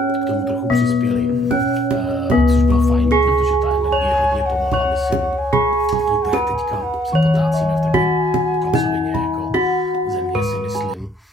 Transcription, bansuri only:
3.81 3.90 B5 medium
3.88 4.47 G#5 loud
4.46 5.40 F#5 loud
5.38 6.24 G#5 loud
6.23 6.56 F#5 medium
6.55 6.84 G#5 medium
6.82 7.41 F#5 medium
7.39 9.52 G#5 loud

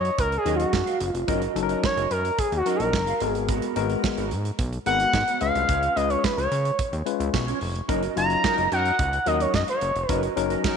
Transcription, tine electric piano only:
0.45 0.83 F#3 medium
0.45 0.83 C#4 medium
0.45 0.83 D#4 medium
0.45 0.83 G#4 medium
1.28 1.40 F#3 medium
1.28 1.41 C#4 medium
1.28 1.41 D#4 medium
1.28 1.41 A#4 loud
1.55 2.05 F#3 medium
1.55 2.05 C#4 medium
1.55 2.05 D#4 medium
1.55 1.63 A4 medium
1.63 2.09 A#4 loud
2.66 3.03 F#3 medium
2.66 3.03 C#4 medium
2.66 3.03 D#4 medium
2.66 3.03 A#4 medium
3.21 3.65 G#3 medium
3.21 3.65 B3 medium
3.21 3.65 F#4 medium
3.21 3.65 A#4 medium
3.76 4.25 G#3 medium
3.76 4.26 B3 medium
3.76 4.26 F#4 medium
3.76 4.26 A#4 loud
4.86 5.23 G#3 medium
4.86 5.23 B3 medium
4.86 5.23 F#4 medium
4.86 5.24 A#4 medium
5.41 5.85 G#3 medium
5.41 5.85 C#4 medium
5.41 5.85 F4 medium
5.41 5.85 B4 medium
5.96 6.46 G#3 medium
5.96 6.46 C#4 medium
5.96 6.46 F4 medium
5.96 6.46 B4 medium
7.06 7.43 G#3 medium
7.06 7.43 C#4 medium
7.06 7.43 F4 medium
7.06 7.43 B4 medium
7.34 7.85 C#6 medium
7.88 8.01 F#3 medium
7.88 8.01 C#4 medium
7.88 8.01 D#4 medium
7.88 8.01 A#4 medium
8.16 8.66 F#3 medium
8.16 8.66 C#4 medium
8.16 8.66 D#4 medium
8.16 8.66 F4 medium
9.26 9.63 F#3 medium
9.26 9.63 C#4 medium
9.26 9.64 D#4 medium
9.26 9.64 A#4 medium
10.09 10.21 F#3 medium
10.09 10.21 C#4 medium
10.09 10.21 D#4 medium
10.09 10.22 A#4 medium
10.36 10.76 F#3 medium
10.36 10.76 C#4 medium
10.36 10.76 D#4 medium
10.36 10.76 A#4 loud

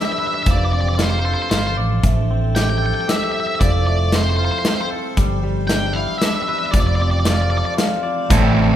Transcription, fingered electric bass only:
0.46 1.34 F1 medium
1.51 1.75 G1 medium
1.77 2.01 A1 medium
2.03 2.91 A1 medium
3.61 4.48 F1 medium
5.17 6.05 G1 medium
6.73 7.61 F1 medium
8.30 8.76 A1 loud

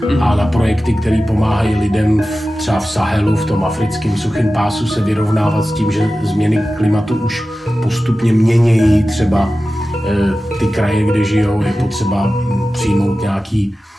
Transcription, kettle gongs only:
0.00 0.53 D#3 medium
0.00 1.61 B4 medium
0.07 3.26 D#2 loud
0.58 0.66 E4 medium
1.65 1.73 E4 soft
2.19 3.78 D#4 medium
2.73 2.81 E4 soft
3.27 4.86 D#3 medium
3.82 3.90 E4 soft
4.36 5.96 D#4 medium
4.91 4.99 E4 medium
5.45 7.07 D#3 medium
5.99 6.07 E4 soft
6.55 8.19 D#4 medium
7.10 7.18 E4 medium
7.66 9.33 B2 medium
8.22 8.30 E4 medium
8.79 10.46 D#4 medium
8.84 12.20 D#2 loud
9.37 9.45 E4 soft
10.51 10.59 E4 soft
11.08 12.75 B4 medium
11.66 11.74 E4 soft
12.23 13.29 B2 medium
12.80 12.88 E4 soft

